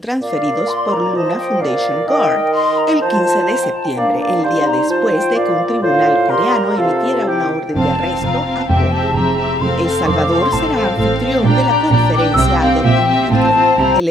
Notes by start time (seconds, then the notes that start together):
0.21 A#2 A#4 D5 F5
0.68 C6
0.92 A#5
1.15 F3 C5 D#5 A5
1.38 G5
1.61 A#2 A#4 D5 F5
2.07 D#3 D#5 G5
2.54 C6
2.78 A#5
3.01 F3 F4 C5 A5
3.49 A#5
3.62 G5
3.72 A5
3.85 G5
3.96 A#3 D4 D5 F5
4.20 D5
4.43 G3 D#4 C5 C6
4.67 A#5
4.90 F3 F4 C5 A5
5.13 G5
5.36 A#2 F4 D5 F5
5.82 A2 F4 C5 F5
6.29 A#2 G4 A#4 C6
6.54 A#5
6.78 C3 F4 A4 F5
7.03 F5
7.27 E4 G4 G5
7.76 F1 F2 C4 F4 F5 A5
7.99 C4 F4 F5
8.23 F1 F2 C4 F4 F5 A#5
8.46 C4 F4 F5
8.59 A5
8.68 F1 F2 C4 G4 E5 G5
8.91 C4 G4 E5 A5
9.15 F1 F2 C4 G4 E5 A#5
9.38 C4 G4 E5
9.61 F1 F2 C4 A4 F5 C6
9.83 C4 A4 F5
10.06 F1 F2 C4 A4 F5 D6
10.29 C4 A4 F5
10.41 C6
10.52 A1 A2 C4 A4 F5 A5
10.75 C4 A4 F5
10.98 A1 A2 C4 A4 F5
11.21 C4 A4 F5
11.44 A#1 A#2 D4 G4 G5 A#5
11.67 D4 G4 G5
11.91 A#1 A#2 D4 G4 G5
12.14 D4 G4 G5 D6
12.37 C2 C3 C4 G4 G5 E6
12.60 C4 G4 F5 G5
12.83 A#1 A#2 C4 G4 E5 G5
13.08 C4 G4 E5
13.30 A1 A2 C4 F4 C5 A5
13.54 C4 F4 C5
13.78 C2 C3 C4 E4 C5 A#5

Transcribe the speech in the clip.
transferidos por Luna Foundation Guard el 15 de septiembre, el día después de que un tribunal coreano emitiera una orden de arresto a Kwon. El Salvador será anfitrión de la conferencia Adopting Bitcoin. El